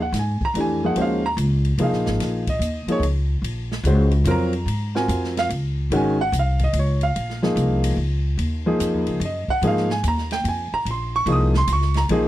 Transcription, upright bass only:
Already playing: D#2
0.12 G#2
0.41 muted upright bass stroke
0.54 F2
0.96 D#2
1.37 C#2
1.78 C2
1.92 A#1
2.06 G#1
2.20 A#1
2.59 D#2
2.86 muted upright bass stroke
3.00 C#2
3.42 A#1
3.83 C#2
4.24 F2
4.66 G#2
5.08 F2
5.49 C#2
5.90 G#1
6.32 C2
6.73 C#2
7.16 A#1
7.56 C2
7.97 C#2
8.38 D#2
8.80 F2
8.94 D#2
9.07 C#2
9.20 F#2
9.48 muted upright bass stroke
9.62 G#2
10.03 D#2
10.44 F2
10.72 muted upright bass stroke
10.85 A#1
11.26 C2
11.68 C#2
12.09 A#1

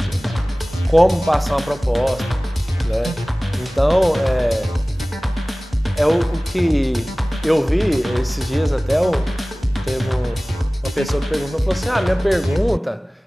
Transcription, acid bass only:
0.00 G2
0.12 G2
0.24 A#2
0.36 G2
0.61 F2
0.73 F2
0.85 G2
1.09 G2
1.22 G3
1.34 G3
1.46 G2
1.95 G2
2.07 G2
2.19 A#2
2.32 G2
2.56 F2
2.68 F2
2.80 G2
3.05 F3
3.17 A#2
3.29 A2
3.42 G2
3.54 F2
3.90 G2
4.02 G2
4.15 A#2
4.27 G2
4.51 F2
4.63 F2
4.75 G2
5.00 G2
5.12 G3
5.24 G3
5.37 G3
5.85 G2
5.97 G2
6.10 A#2
6.22 G2
6.46 F2
6.58 F2
6.70 G2
6.95 G2
7.07 G3
7.19 G3
7.32 G3
7.80 G2
7.92 G2
8.05 A#2
8.17 G2
8.41 F2
8.54 F2
8.65 G2
8.90 G2
9.02 G3
9.14 G3
9.27 G3
9.75 G2
9.87 G2
10.00 A#2
10.12 G2
10.36 F2
10.49 F2
10.61 G2
10.85 G2
10.97 G3
11.10 G3
11.22 G3
11.70 G2
11.83 G2
11.95 A#2
12.07 G2
12.31 F2
12.44 F2
12.56 G2

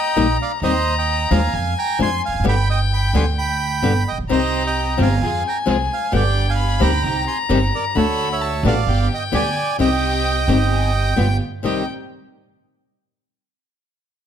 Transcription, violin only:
Already playing: A#5
0.62 A#5
1.54 G#5
2.45 G5
4.28 A#5
5.21 G#5
6.12 G5
6.57 B5
7.03 A#5
7.95 B5
8.41 A5
8.87 G5
9.79 G5
10.71 G#5
10.94 G5
11.64 G5

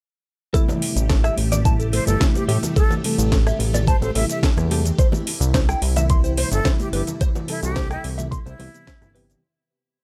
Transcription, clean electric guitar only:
0.54 A4
1.10 A4
1.24 E5
1.52 D5
1.65 A5
1.79 A4
1.93 A4
2.20 A4
2.49 G4
2.76 A4
3.32 A4
3.47 E5
3.75 D5
3.88 A5
4.03 A4
4.16 A4
4.44 A4
4.72 G4
4.99 C5
5.55 C5
5.69 G5
5.97 E5
6.10 C6
6.24 C5
6.38 C5
6.65 C5
6.93 B4
7.21 C5
7.76 C5
7.91 G5
8.18 E5
8.31 C6
8.46 C5
8.59 C5
8.87 C5
9.15 B4

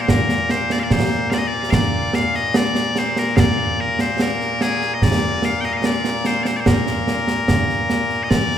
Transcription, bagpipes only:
Already playing: A#2 A#3
0.01 C5
0.10 A#4
0.51 C5
0.72 D5
0.79 F5
0.83 D5
0.92 C5
1.30 D5 F5
1.38 D#5
1.47 D5
1.70 D5 F5
2.15 F5
2.35 D#5
2.56 D5
2.98 C5
3.19 A#4
3.36 D5 F5
3.81 A#4
4.01 C5
4.22 A#4
4.62 G#4
4.94 D#5
5.03 D5
5.45 F5
5.61 D#5 G5
5.73 F5
5.77 D#5
5.86 D5
6.26 C5
6.43 C5 D5
6.56 C5 D5
6.67 A#4
8.24 D#5
8.30 D5

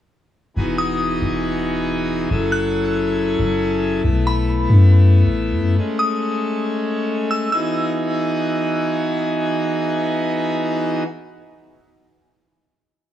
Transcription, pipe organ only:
0.57 E3 B3 D#4 F#4 G#4
2.30 F#3 C#4 E4 A4
4.04 A3 B3
5.78 G#3 C#4
7.52 E3 B3 D#4 F#4 G#4

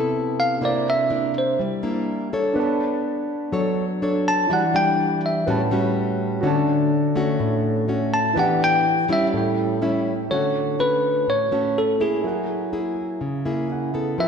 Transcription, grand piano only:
Already playing: A4 B4 E5 G5
0.59 D4 A#4 C5
0.64 E5
2.53 D4 B4 C#5
2.59 A5
4.47 E4
4.51 D5 F#6
5.46 B4 C#5 F#5 A5
6.41 D4 F#4 C#5
6.47 A5
8.33 E4 B4 D5
8.39 G5
9.31 E4 A4
9.36 C#5 G5
9.82 E5
10.30 A4 C#5
10.34 F#5
11.52 A4 C#5 A5
12.21 E4 G#4 A#4
12.27 F#5
13.68 E4 F#5
14.17 A4 B4 E5
14.22 G5

